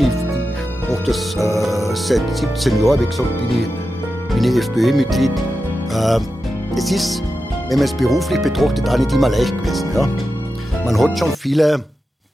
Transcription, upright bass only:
0, 0, Header, 1, 2, 480
1, 0, Start_track
1, 0, Tempo, 534759
1, 21, Time_signature, 4, 2, 24, 8
1, 10186, End_track
2, 0, Start_track
2, 0, Title_t, "Upright bass"
2, 0, Program_c, 0, 32
2, 20, Note_on_c, 0, 35, 85
2, 704, Note_off_c, 0, 35, 0
2, 738, Note_on_c, 0, 42, 86
2, 962, Note_off_c, 0, 42, 0
2, 981, Note_on_c, 0, 42, 74
2, 1203, Note_off_c, 0, 42, 0
2, 1213, Note_on_c, 0, 42, 84
2, 1900, Note_off_c, 0, 42, 0
2, 1943, Note_on_c, 0, 34, 93
2, 2625, Note_off_c, 0, 34, 0
2, 2656, Note_on_c, 0, 41, 101
2, 2881, Note_off_c, 0, 41, 0
2, 2898, Note_on_c, 0, 41, 79
2, 3122, Note_off_c, 0, 41, 0
2, 3136, Note_on_c, 0, 41, 83
2, 3822, Note_off_c, 0, 41, 0
2, 3852, Note_on_c, 0, 33, 94
2, 4540, Note_off_c, 0, 33, 0
2, 4580, Note_on_c, 0, 40, 94
2, 4803, Note_off_c, 0, 40, 0
2, 4813, Note_on_c, 0, 40, 84
2, 5039, Note_off_c, 0, 40, 0
2, 5060, Note_on_c, 0, 40, 79
2, 5744, Note_off_c, 0, 40, 0
2, 5777, Note_on_c, 0, 32, 93
2, 6462, Note_off_c, 0, 32, 0
2, 6493, Note_on_c, 0, 39, 91
2, 6719, Note_off_c, 0, 39, 0
2, 6733, Note_on_c, 0, 39, 74
2, 6959, Note_off_c, 0, 39, 0
2, 6967, Note_on_c, 0, 39, 82
2, 7657, Note_off_c, 0, 39, 0
2, 7694, Note_on_c, 0, 34, 94
2, 8380, Note_off_c, 0, 34, 0
2, 8413, Note_on_c, 0, 41, 92
2, 8639, Note_off_c, 0, 41, 0
2, 8654, Note_on_c, 0, 39, 84
2, 8880, Note_off_c, 0, 39, 0
2, 8891, Note_on_c, 0, 34, 84
2, 9579, Note_off_c, 0, 34, 0
2, 9617, Note_on_c, 0, 41, 95
2, 10186, Note_off_c, 0, 41, 0
2, 10186, End_track
0, 0, End_of_file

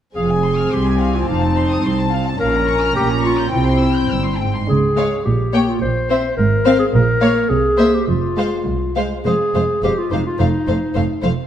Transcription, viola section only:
0, 0, Header, 1, 2, 480
1, 0, Start_track
1, 0, Key_signature, -4, "minor"
1, 0, Tempo, 564972
1, 131, Time_signature, 2, 2, 24, 8
1, 6369, Tempo, 584226
1, 8289, Tempo, 561798
1, 9680, End_track
2, 0, Start_track
2, 0, Title_t, "Viola section"
2, 0, Program_c, 0, 48
2, 126, Note_on_c, 0, 60, 43
2, 2004, Note_off_c, 0, 60, 0
2, 2042, Note_on_c, 0, 61, 51
2, 2981, Note_off_c, 0, 61, 0
2, 2998, Note_on_c, 0, 60, 43
2, 3791, Note_off_c, 0, 60, 0
2, 4218, Note_on_c, 0, 56, 42
2, 4333, Note_off_c, 0, 56, 0
2, 4702, Note_on_c, 0, 58, 41
2, 4814, Note_off_c, 0, 58, 0
2, 5181, Note_on_c, 0, 60, 45
2, 5292, Note_off_c, 0, 60, 0
2, 5659, Note_on_c, 0, 60, 55
2, 5767, Note_off_c, 0, 60, 0
2, 6127, Note_on_c, 0, 58, 51
2, 6241, Note_off_c, 0, 58, 0
2, 6604, Note_on_c, 0, 58, 46
2, 6717, Note_off_c, 0, 58, 0
2, 7087, Note_on_c, 0, 56, 37
2, 7202, Note_off_c, 0, 56, 0
2, 7570, Note_on_c, 0, 56, 35
2, 7686, Note_off_c, 0, 56, 0
2, 7809, Note_on_c, 0, 56, 46
2, 7875, Note_off_c, 0, 56, 0
2, 8053, Note_on_c, 0, 56, 35
2, 8118, Note_off_c, 0, 56, 0
2, 8290, Note_on_c, 0, 56, 44
2, 8358, Note_off_c, 0, 56, 0
2, 8535, Note_on_c, 0, 56, 41
2, 8603, Note_off_c, 0, 56, 0
2, 8771, Note_on_c, 0, 57, 45
2, 8839, Note_off_c, 0, 57, 0
2, 9013, Note_on_c, 0, 57, 39
2, 9081, Note_off_c, 0, 57, 0
2, 9246, Note_on_c, 0, 57, 48
2, 9314, Note_off_c, 0, 57, 0
2, 9491, Note_on_c, 0, 57, 42
2, 9559, Note_off_c, 0, 57, 0
2, 9680, End_track
0, 0, End_of_file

